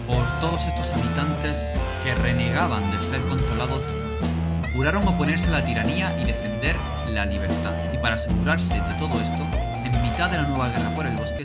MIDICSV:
0, 0, Header, 1, 5, 480
1, 0, Start_track
1, 0, Key_signature, -1, "minor"
1, 0, Tempo, 817439
1, 69, Time_signature, 4, 2, 24, 8
1, 6688, End_track
2, 0, Start_track
2, 0, Title_t, "Lead electric guitar"
2, 0, Program_c, 0, 29
2, 77, Note_on_c, 0, 72, 76
2, 82, Note_on_c, 0, 77, 96
2, 309, Note_off_c, 0, 77, 0
2, 314, Note_off_c, 0, 72, 0
2, 329, Note_on_c, 0, 72, 82
2, 332, Note_on_c, 0, 77, 91
2, 544, Note_off_c, 0, 72, 0
2, 554, Note_off_c, 0, 77, 0
2, 569, Note_on_c, 0, 69, 75
2, 573, Note_on_c, 0, 74, 82
2, 784, Note_off_c, 0, 69, 0
2, 795, Note_off_c, 0, 74, 0
2, 803, Note_on_c, 0, 69, 81
2, 805, Note_on_c, 0, 74, 87
2, 1021, Note_off_c, 0, 69, 0
2, 1030, Note_off_c, 0, 74, 0
2, 1043, Note_on_c, 0, 67, 84
2, 1051, Note_on_c, 0, 72, 84
2, 1261, Note_off_c, 0, 67, 0
2, 1275, Note_off_c, 0, 72, 0
2, 1289, Note_on_c, 0, 67, 92
2, 1292, Note_on_c, 0, 72, 109
2, 1504, Note_off_c, 0, 67, 0
2, 1515, Note_off_c, 0, 72, 0
2, 1536, Note_on_c, 0, 69, 113
2, 2462, Note_off_c, 0, 69, 0
2, 2723, Note_on_c, 0, 77, 100
2, 2835, Note_off_c, 0, 77, 0
2, 2844, Note_on_c, 0, 74, 81
2, 2951, Note_off_c, 0, 74, 0
2, 2953, Note_on_c, 0, 77, 94
2, 3070, Note_off_c, 0, 77, 0
2, 3084, Note_on_c, 0, 77, 95
2, 3195, Note_off_c, 0, 77, 0
2, 3198, Note_on_c, 0, 74, 108
2, 3312, Note_off_c, 0, 74, 0
2, 3324, Note_on_c, 0, 77, 82
2, 3431, Note_off_c, 0, 77, 0
2, 3433, Note_on_c, 0, 74, 99
2, 4850, Note_off_c, 0, 74, 0
2, 5116, Note_on_c, 0, 77, 105
2, 5230, Note_off_c, 0, 77, 0
2, 5232, Note_on_c, 0, 79, 101
2, 5349, Note_off_c, 0, 79, 0
2, 5354, Note_on_c, 0, 77, 105
2, 5470, Note_off_c, 0, 77, 0
2, 5491, Note_on_c, 0, 79, 94
2, 5599, Note_off_c, 0, 79, 0
2, 5601, Note_on_c, 0, 77, 112
2, 5714, Note_off_c, 0, 77, 0
2, 5725, Note_on_c, 0, 79, 88
2, 5836, Note_off_c, 0, 79, 0
2, 5845, Note_on_c, 0, 77, 86
2, 5956, Note_off_c, 0, 77, 0
2, 5962, Note_on_c, 0, 79, 82
2, 6071, Note_off_c, 0, 79, 0
2, 6074, Note_on_c, 0, 77, 92
2, 6190, Note_off_c, 0, 77, 0
2, 6201, Note_on_c, 0, 79, 99
2, 6314, Note_off_c, 0, 79, 0
2, 6319, Note_on_c, 0, 77, 90
2, 6433, Note_off_c, 0, 77, 0
2, 6439, Note_on_c, 0, 79, 92
2, 6553, Note_off_c, 0, 79, 0
2, 6564, Note_on_c, 0, 74, 99
2, 6688, Note_off_c, 0, 74, 0
2, 6688, End_track
3, 0, Start_track
3, 0, Title_t, "Distorted electric guitar"
3, 0, Program_c, 1, 30
3, 0, Note_on_c, 1, 46, 96
3, 61, Note_off_c, 1, 46, 0
3, 68, Note_on_c, 1, 38, 116
3, 300, Note_off_c, 1, 38, 0
3, 307, Note_on_c, 1, 38, 71
3, 501, Note_off_c, 1, 38, 0
3, 539, Note_on_c, 1, 40, 107
3, 778, Note_off_c, 1, 40, 0
3, 786, Note_on_c, 1, 38, 71
3, 980, Note_off_c, 1, 38, 0
3, 1022, Note_on_c, 1, 41, 100
3, 1260, Note_off_c, 1, 41, 0
3, 1270, Note_on_c, 1, 40, 119
3, 1504, Note_off_c, 1, 40, 0
3, 1506, Note_on_c, 1, 41, 100
3, 1982, Note_off_c, 1, 41, 0
3, 1985, Note_on_c, 1, 38, 123
3, 2222, Note_off_c, 1, 38, 0
3, 2229, Note_on_c, 1, 38, 70
3, 2423, Note_off_c, 1, 38, 0
3, 2468, Note_on_c, 1, 40, 114
3, 2703, Note_off_c, 1, 40, 0
3, 2708, Note_on_c, 1, 38, 65
3, 2903, Note_off_c, 1, 38, 0
3, 2942, Note_on_c, 1, 41, 118
3, 3181, Note_off_c, 1, 41, 0
3, 3186, Note_on_c, 1, 40, 105
3, 3663, Note_off_c, 1, 40, 0
3, 3665, Note_on_c, 1, 46, 101
3, 3899, Note_off_c, 1, 46, 0
3, 3902, Note_on_c, 1, 38, 109
3, 4134, Note_off_c, 1, 38, 0
3, 4141, Note_on_c, 1, 38, 68
3, 4339, Note_off_c, 1, 38, 0
3, 4385, Note_on_c, 1, 40, 101
3, 4623, Note_off_c, 1, 40, 0
3, 4625, Note_on_c, 1, 38, 65
3, 4822, Note_off_c, 1, 38, 0
3, 4862, Note_on_c, 1, 41, 114
3, 5101, Note_off_c, 1, 41, 0
3, 5104, Note_on_c, 1, 40, 104
3, 5582, Note_off_c, 1, 40, 0
3, 5592, Note_on_c, 1, 46, 90
3, 5823, Note_off_c, 1, 46, 0
3, 5826, Note_on_c, 1, 38, 113
3, 6062, Note_off_c, 1, 38, 0
3, 6068, Note_on_c, 1, 38, 76
3, 6263, Note_off_c, 1, 38, 0
3, 6314, Note_on_c, 1, 40, 119
3, 6542, Note_off_c, 1, 40, 0
3, 6545, Note_on_c, 1, 38, 74
3, 6688, Note_off_c, 1, 38, 0
3, 6688, End_track
4, 0, Start_track
4, 0, Title_t, "Picked electric bass"
4, 0, Program_c, 2, 34
4, 70, Note_on_c, 2, 26, 96
4, 294, Note_off_c, 2, 26, 0
4, 307, Note_on_c, 2, 26, 83
4, 532, Note_off_c, 2, 26, 0
4, 543, Note_on_c, 2, 28, 101
4, 770, Note_off_c, 2, 28, 0
4, 784, Note_on_c, 2, 26, 81
4, 1011, Note_off_c, 2, 26, 0
4, 1032, Note_on_c, 2, 29, 106
4, 1255, Note_off_c, 2, 29, 0
4, 1272, Note_on_c, 2, 28, 102
4, 1495, Note_off_c, 2, 28, 0
4, 1511, Note_on_c, 2, 29, 104
4, 1969, Note_off_c, 2, 29, 0
4, 1986, Note_on_c, 2, 26, 96
4, 2213, Note_off_c, 2, 26, 0
4, 2235, Note_on_c, 2, 26, 92
4, 2458, Note_off_c, 2, 26, 0
4, 2477, Note_on_c, 2, 28, 109
4, 2699, Note_off_c, 2, 28, 0
4, 2715, Note_on_c, 2, 26, 78
4, 2938, Note_off_c, 2, 26, 0
4, 2946, Note_on_c, 2, 29, 102
4, 3173, Note_off_c, 2, 29, 0
4, 3190, Note_on_c, 2, 28, 91
4, 3649, Note_off_c, 2, 28, 0
4, 3668, Note_on_c, 2, 34, 93
4, 3894, Note_off_c, 2, 34, 0
4, 3909, Note_on_c, 2, 26, 99
4, 4135, Note_off_c, 2, 26, 0
4, 4147, Note_on_c, 2, 26, 94
4, 4374, Note_off_c, 2, 26, 0
4, 4383, Note_on_c, 2, 28, 97
4, 4611, Note_off_c, 2, 28, 0
4, 4632, Note_on_c, 2, 26, 80
4, 4856, Note_off_c, 2, 26, 0
4, 4871, Note_on_c, 2, 29, 111
4, 5095, Note_off_c, 2, 29, 0
4, 5112, Note_on_c, 2, 28, 101
4, 5570, Note_off_c, 2, 28, 0
4, 5593, Note_on_c, 2, 34, 91
4, 5817, Note_off_c, 2, 34, 0
4, 5834, Note_on_c, 2, 26, 111
4, 6057, Note_off_c, 2, 26, 0
4, 6070, Note_on_c, 2, 26, 82
4, 6295, Note_off_c, 2, 26, 0
4, 6311, Note_on_c, 2, 28, 102
4, 6535, Note_off_c, 2, 28, 0
4, 6552, Note_on_c, 2, 26, 91
4, 6688, Note_off_c, 2, 26, 0
4, 6688, End_track
5, 0, Start_track
5, 0, Title_t, "Drums"
5, 73, Note_on_c, 9, 36, 102
5, 76, Note_on_c, 9, 46, 58
5, 131, Note_off_c, 9, 36, 0
5, 134, Note_off_c, 9, 46, 0
5, 444, Note_on_c, 9, 38, 30
5, 502, Note_off_c, 9, 38, 0
5, 549, Note_on_c, 9, 46, 66
5, 563, Note_on_c, 9, 38, 113
5, 608, Note_off_c, 9, 46, 0
5, 622, Note_off_c, 9, 38, 0
5, 1030, Note_on_c, 9, 46, 69
5, 1031, Note_on_c, 9, 36, 110
5, 1089, Note_off_c, 9, 36, 0
5, 1089, Note_off_c, 9, 46, 0
5, 1272, Note_on_c, 9, 36, 119
5, 1331, Note_off_c, 9, 36, 0
5, 1514, Note_on_c, 9, 46, 56
5, 1528, Note_on_c, 9, 38, 106
5, 1572, Note_off_c, 9, 46, 0
5, 1586, Note_off_c, 9, 38, 0
5, 1762, Note_on_c, 9, 38, 65
5, 1821, Note_off_c, 9, 38, 0
5, 1865, Note_on_c, 9, 43, 93
5, 1923, Note_off_c, 9, 43, 0
5, 1985, Note_on_c, 9, 49, 96
5, 1990, Note_on_c, 9, 36, 94
5, 2044, Note_off_c, 9, 49, 0
5, 2049, Note_off_c, 9, 36, 0
5, 2467, Note_on_c, 9, 46, 63
5, 2481, Note_on_c, 9, 38, 120
5, 2526, Note_off_c, 9, 46, 0
5, 2540, Note_off_c, 9, 38, 0
5, 2949, Note_on_c, 9, 46, 66
5, 2950, Note_on_c, 9, 36, 124
5, 3007, Note_off_c, 9, 46, 0
5, 3009, Note_off_c, 9, 36, 0
5, 3190, Note_on_c, 9, 36, 116
5, 3249, Note_off_c, 9, 36, 0
5, 3422, Note_on_c, 9, 46, 50
5, 3436, Note_on_c, 9, 38, 107
5, 3481, Note_off_c, 9, 46, 0
5, 3495, Note_off_c, 9, 38, 0
5, 3670, Note_on_c, 9, 36, 109
5, 3729, Note_off_c, 9, 36, 0
5, 3906, Note_on_c, 9, 46, 54
5, 3910, Note_on_c, 9, 36, 108
5, 3964, Note_off_c, 9, 46, 0
5, 3969, Note_off_c, 9, 36, 0
5, 4282, Note_on_c, 9, 38, 34
5, 4341, Note_off_c, 9, 38, 0
5, 4389, Note_on_c, 9, 46, 57
5, 4403, Note_on_c, 9, 38, 118
5, 4447, Note_off_c, 9, 46, 0
5, 4462, Note_off_c, 9, 38, 0
5, 4873, Note_on_c, 9, 46, 69
5, 4874, Note_on_c, 9, 36, 107
5, 4932, Note_off_c, 9, 46, 0
5, 4933, Note_off_c, 9, 36, 0
5, 5115, Note_on_c, 9, 36, 125
5, 5173, Note_off_c, 9, 36, 0
5, 5351, Note_on_c, 9, 46, 56
5, 5365, Note_on_c, 9, 38, 109
5, 5409, Note_off_c, 9, 46, 0
5, 5423, Note_off_c, 9, 38, 0
5, 5595, Note_on_c, 9, 36, 115
5, 5653, Note_off_c, 9, 36, 0
5, 5729, Note_on_c, 9, 38, 35
5, 5787, Note_off_c, 9, 38, 0
5, 5829, Note_on_c, 9, 49, 102
5, 5834, Note_on_c, 9, 36, 102
5, 5888, Note_off_c, 9, 49, 0
5, 5893, Note_off_c, 9, 36, 0
5, 6209, Note_on_c, 9, 38, 32
5, 6267, Note_off_c, 9, 38, 0
5, 6311, Note_on_c, 9, 46, 70
5, 6326, Note_on_c, 9, 38, 108
5, 6370, Note_off_c, 9, 46, 0
5, 6384, Note_off_c, 9, 38, 0
5, 6688, End_track
0, 0, End_of_file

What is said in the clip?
por todos estos habitantes que renegaban de ser controlados de nuevo. Juraron oponerse a la tiranía y defender la libertad. Y para asegurarse de todo esto, en mitad de la nueva guerra por el bosque